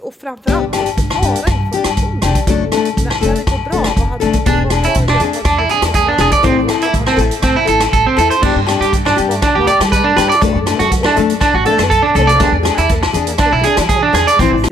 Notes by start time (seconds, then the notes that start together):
0.47 G1 B3 D4 G4, kick, closed hi-hat
0.73 D4 G4, cross-stick, closed hi-hat, low agogo
0.86 closed hi-hat
0.97 G1, kick, closed hi-hat
1.10 cross-stick, low agogo
1.22 G2 D4 G4, closed hi-hat
1.36 closed hi-hat
1.47 G2, kick, cross-stick, closed hi-hat, low agogo
1.72 G4, closed hi-hat
1.77 D4
1.84 G2, cross-stick, closed hi-hat, low agogo
1.97 kick, closed hi-hat
2.22 F1 D4 G4, cross-stick, closed hi-hat, low agogo
2.35 kick, closed hi-hat
2.47 F#1 F#3 A3 D4 A4, kick, closed hi-hat
2.72 A3 D4 A4, cross-stick, closed hi-hat, low agogo
2.85 closed hi-hat
2.97 F#1, kick, closed hi-hat
3.10 cross-stick, low agogo
3.21 F#1 A3 D4 A4, closed hi-hat
3.35 closed hi-hat
3.47 F#2, kick, cross-stick, closed hi-hat, low agogo
3.72 F#1 A3 D4 A4, closed hi-hat
3.84 cross-stick, closed hi-hat, low agogo
3.97 F#1, kick, closed hi-hat
4.20 F#1 A3 D4 A4, closed hi-hat, low agogo
4.33 kick, closed hi-hat
4.46 E1 B3 D4 G#4, kick, closed hi-hat
4.70 D4 G#4, cross-stick, closed hi-hat, low agogo
4.83 E4, closed hi-hat
4.94 E1, kick, closed hi-hat
5.08 D4, cross-stick, low agogo
5.20 E2 G#4, closed hi-hat
5.24 D4
5.33 closed hi-hat
5.45 E2 D4, kick, cross-stick, closed hi-hat, low agogo
5.58 E4
5.69 G#4, muted steel-string acoustic guitar stroke, closed hi-hat
5.74 D4
5.82 E2, cross-stick, closed hi-hat, low agogo
5.94 G#4, kick, closed hi-hat
6.08 D4
6.18 E1 D4 G#4, cross-stick, closed hi-hat, low agogo
6.31 D5, kick, closed hi-hat
6.43 A1 C4 E4 A4, kick, closed hi-hat
6.68 E4 A4, cross-stick, closed hi-hat, low agogo
6.82 E4, closed hi-hat
6.93 A1, kick, closed hi-hat
7.06 C4, cross-stick, low agogo
7.17 A1 E4 A4, closed hi-hat
7.31 closed hi-hat
7.42 A2 C4, kick, cross-stick, closed hi-hat, low agogo
7.56 E4
7.65 A1 E4 A4, closed hi-hat
7.80 cross-stick, closed hi-hat, low agogo
7.93 A1 A4, kick, closed hi-hat
8.07 C4
8.17 E2 E4 A4, closed hi-hat, low agogo
8.30 C5, closed hi-hat
8.43 G2 B3 D4 G4, kick, crash
8.56 G2
8.67 G4, cross-stick, closed hi-hat, low agogo
8.71 D4
8.81 G2 G4, closed hi-hat
8.93 kick, closed hi-hat
9.05 D4, cross-stick, low agogo
9.17 G2 D4 G4, closed hi-hat
9.31 closed hi-hat
9.42 D4, kick, cross-stick, closed hi-hat, low agogo
9.55 D2 G4
9.67 G4 D5, muted steel-string acoustic guitar stroke, closed hi-hat
9.80 G3, cross-stick, closed hi-hat, low agogo
9.92 B4, kick, closed hi-hat
10.04 D4
10.16 G2 D4 G4 B4, cross-stick, closed hi-hat, low agogo
10.29 D5, closed hi-hat
10.41 F#2 F#3 A3 D4 A4, muted clean electric guitar stroke, kick, closed hi-hat
10.55 F#2
10.66 A3 D4 A4, cross-stick, closed hi-hat, low agogo
10.79 F#2 F#4, closed hi-hat
10.92 kick, closed hi-hat
11.03 D4, cross-stick, low agogo
11.16 F#2 A3 D4 A4, closed hi-hat
11.30 closed hi-hat
11.41 D4, kick, cross-stick, closed hi-hat, low agogo
11.54 A1 F#4
11.65 A3 D4 A4, closed hi-hat
11.78 F#2, cross-stick, closed hi-hat, low agogo
11.90 A4, kick, closed hi-hat
12.03 D4
12.15 C2 A3 D4 A4, closed hi-hat, low agogo
12.27 D5, closed hi-hat
12.40 E2 B3 D4 G#4, kick, closed hi-hat
12.52 E2
12.63 D4 G#4, cross-stick, closed hi-hat, low agogo
12.78 E2 E4, closed hi-hat
12.89 kick, closed hi-hat
13.03 muted clean electric guitar stroke, cross-stick, low agogo
13.13 E2 D4 G#4, closed hi-hat
13.27 closed hi-hat
13.38 D4, kick, cross-stick, closed hi-hat, low agogo
13.52 B1 E4
13.63 D4 G#4, closed hi-hat
13.77 E3, cross-stick, closed hi-hat, low agogo
13.89 G#4, kick, closed hi-hat
14.03 D4
14.13 E2 D4 G#4, cross-stick, closed hi-hat, low agogo
14.27 D5, closed hi-hat
14.39 A1 E3 C4 E4, kick, closed hi-hat
14.52 A1
14.64 E4, cross-stick, closed hi-hat, low agogo